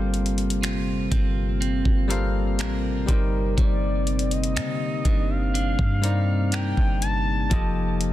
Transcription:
Already playing: 808-style bass G1, analog synth pad C3 A#3 C4 F4, tine electric piano G3 G4 A4 A#4 C5 F5, clean electric guitar G3 C4, soft synth lead C5
0.14 closed hi-hat
0.26 closed hi-hat
0.38 closed hi-hat
0.50 closed hi-hat
0.62 clean electric guitar F4, finger snap, closed hi-hat
1.11 808-style bass G1, clean electric guitar C4, kick, closed hi-hat
1.61 clean electric guitar C4, closed hi-hat
1.85 808-style bass G1, kick
2.08 tine electric piano G3 G4 A4 A#4 C5 F5, clean electric guitar F4, closed hi-hat
2.59 808-style bass A1, clean electric guitar C4 F4 A#4, finger snap, closed hi-hat
3.07 808-style bass G1, tine electric piano G3 D#4 G4 A#4 C5, clean electric guitar G3, soft synth lead A#4, kick, closed hi-hat
3.58 808-style bass G1, clean electric guitar G3, soft synth lead D5, kick, closed hi-hat
4.07 closed hi-hat
4.19 closed hi-hat
4.31 soft synth lead D#5, closed hi-hat
4.43 closed hi-hat
4.56 808-style bass D3, clean electric guitar D#4, finger snap, closed hi-hat
5.05 808-style bass G1, analog synth pad A#3, clean electric guitar D4, kick, closed hi-hat
5.30 soft synth lead F5
5.54 clean electric guitar D4, closed hi-hat
5.79 808-style bass G2, kick
6.02 tine electric piano G3 D#4 G4 A#4 C5 D5, clean electric guitar D#4, closed hi-hat
6.52 clean electric guitar D4 D#4 A#4, soft synth lead G5, finger snap, closed hi-hat
6.77 808-style bass G1, kick
7.02 soft synth lead A5, closed hi-hat
7.49 808-style bass F1, tine electric piano F3 F4 G4 A4 D#5, clean electric guitar F3, kick, closed hi-hat
8.01 closed hi-hat

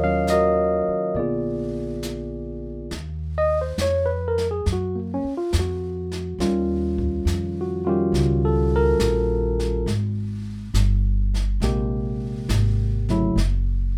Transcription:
Already playing: upright bass D#2, tine electric piano F#3 A#3 D#4 F4 F#4 A#4 C#5 D#5 F5
0.01 tine electric piano D#3 F#3 C#4 F5
0.27 tine electric piano D#5, snare, hi-hat pedal
0.32 tine electric piano F#4 A#4
0.88 muted upright bass stroke
1.14 upright bass A#1, tine electric piano D3 A#3 D5, brush sweep
1.18 tine electric piano B3 F4 G#4
2.03 snare, hi-hat pedal
2.91 upright bass D#2, brush sweep, snare
3.38 tine electric piano D#5
3.61 tine electric piano C5
3.78 upright bass F2, tine electric piano C#5, snare, hi-hat pedal
4.06 tine electric piano B4
4.28 tine electric piano A#4
4.38 snare
4.51 tine electric piano G#4
4.66 upright bass F#2, brush sweep, snare
4.73 tine electric piano F#4
4.95 tine electric piano A#3
5.14 tine electric piano C#4
5.24 muted upright bass stroke
5.37 tine electric piano F4
5.53 upright bass F2, snare, hi-hat pedal
5.59 tine electric piano F#4
6.12 snare
6.38 upright bass D#2, tine electric piano D#3 G3 C#4 F4, brush sweep, snare
6.98 kick
7.25 upright bass F2, snare, hi-hat pedal
7.61 tine electric piano F#4
7.85 tine electric piano D#3 G3 C#4 F4 F#4
7.89 tine electric piano G4
8.12 upright bass C#2, brush sweep, snare
8.45 tine electric piano A4
8.76 tine electric piano A#4
8.99 upright bass A#1, snare, hi-hat pedal
9.59 snare
9.86 upright bass G#1, brush sweep, snare
10.74 upright bass G1, snare, hi-hat pedal
11.34 snare
11.60 upright bass A#1, tine electric piano C3 G#3 A#3 G4, brush sweep, snare
12.48 upright bass G#1, snare, hi-hat pedal
13.09 tine electric piano C#3 F#3 A3 E4, snare
13.36 upright bass F#1, brush sweep, snare

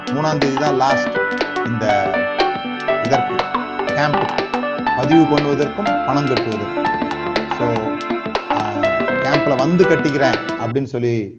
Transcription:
Already playing: ambient pad D3 F#3 B3 D4, synth texture E6
0.07 tine electric piano B3, closed hi-hat
0.32 analog synth bass F#1, tine electric piano B4, kick
0.42 tine electric piano B3, snare, closed hi-hat
0.57 percussion blips
0.66 tine electric piano F#4, kick, closed hi-hat
0.90 analog synth bass G1, ambient pad G3 B3, tine electric piano B3, felt piano D5, closed hi-hat
1.07 percussion blips
1.15 analog synth bass G1, tine electric piano G4, felt piano B4, kick
1.31 tine electric piano B3, closed hi-hat
1.38 snare, closed hi-hat
1.56 tine electric piano F#4, closed hi-hat
1.66 analog synth bass G1, kick
1.81 tine electric piano B3
1.89 felt piano F#5, closed hi-hat
2.06 tine electric piano G4, kick
2.14 analog synth bass G2, tine electric piano B3, felt piano D5
2.39 tine electric piano F#4, felt piano G5, snare, closed hi-hat
2.55 kick
2.65 analog synth bass D1, tine electric piano B3
2.80 closed hi-hat
2.88 analog synth bass G1, tine electric piano G4, felt piano E5
3.05 tine electric piano B3, kick, closed hi-hat
3.13 analog synth bass G1, felt piano F#5, percussion blips
3.30 tine electric piano F#4
3.39 kick, snare, closed hi-hat
3.54 tine electric piano B3, percussion blips
3.64 analog synth bass G1
3.79 tine electric piano G4, percussion blips
3.87 analog synth bass G2, tine electric piano B3, felt piano D5, kick, closed hi-hat
4.13 tine electric piano G4, percussion blips
4.17 percussion blips
4.21 percussion blips
4.25 closed hi-hat, percussion blips
4.29 analog synth bass D1, percussion blips
4.31 percussion blips
4.34 percussion blips
4.36 tine electric piano G4, kick, snare, percussion blips
4.54 tine electric piano B3, closed hi-hat, percussion blips
4.63 tine electric piano D5
4.78 tine electric piano B3, kick
4.86 analog synth bass D2, ambient pad A3 C4 F4, felt piano A5
5.03 tine electric piano D4, kick, closed hi-hat, percussion blips
5.11 analog synth bass D2, felt piano G5
5.28 tine electric piano D4
5.38 snare, closed hi-hat
5.53 tine electric piano F4, kick
5.62 analog synth bass D2, tine electric piano A3, closed hi-hat
5.86 tine electric piano D4, felt piano F5, kick, closed hi-hat
6.12 analog synth bass D1, tine electric piano D4
6.27 closed hi-hat
6.37 tine electric piano F4, kick, snare
6.52 tine electric piano A3, closed hi-hat
6.61 analog synth bass A1
6.77 tine electric piano D4
6.85 analog synth bass D2, felt piano A5, kick, closed hi-hat
6.94 kick
7.02 tine electric piano D4, kick, percussion blips
7.06 kick
7.11 analog synth bass D2, closed hi-hat, percussion blips
7.26 tine electric piano F4, kick
7.36 tine electric piano A3, snare, closed hi-hat
7.51 percussion blips
7.61 analog synth bass D2, tine electric piano D4
7.76 kick, closed hi-hat, percussion blips
7.86 analog synth bass D1, tine electric piano D4
8.01 closed hi-hat
8.10 tine electric piano F4, percussion blips
8.26 analog synth bass A1, tine electric piano A3, kick
8.35 snare, closed hi-hat
8.50 tine electric piano D4, percussion blips
8.57 kick, closed hi-hat, percussion blips
8.60 percussion blips
8.65 percussion blips
8.68 percussion blips
8.75 tine electric piano D4
8.83 analog synth bass C2, ambient pad C3 G3 B3 E4, felt piano E5, closed hi-hat
9.00 tine electric piano G4, percussion blips
9.08 analog synth bass C2, tine electric piano B3, felt piano C5, kick
9.13 kick
9.16 kick
9.19 kick
9.22 kick, closed hi-hat
9.33 tine electric piano E4, felt piano E5, snare
9.59 analog synth bass C2, tine electric piano E4, kick, closed hi-hat
9.82 tine electric piano G4, felt piano B4, closed hi-hat
9.99 tine electric piano B3, kick
10.09 analog synth bass G1, closed hi-hat
10.24 tine electric piano E4
10.33 snare
10.49 tine electric piano E4, kick, closed hi-hat
10.58 analog synth bass G1

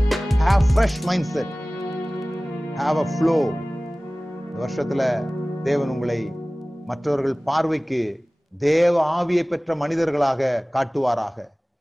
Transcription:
Already playing: string section D#3 G#3 B3 G#4, downlifter
0.11 snare, clap, closed hi-hat
0.31 kick, closed hi-hat
0.50 kick, closed hi-hat
0.61 kick
0.70 kick, closed hi-hat
0.76 closed hi-hat
0.83 closed hi-hat
0.89 string section F#3 A#3 F#4, closed hi-hat
0.96 closed hi-hat
1.02 closed hi-hat
2.45 string section D3 F3 F4
4.01 string section D#3 F#3 A#3 F#4

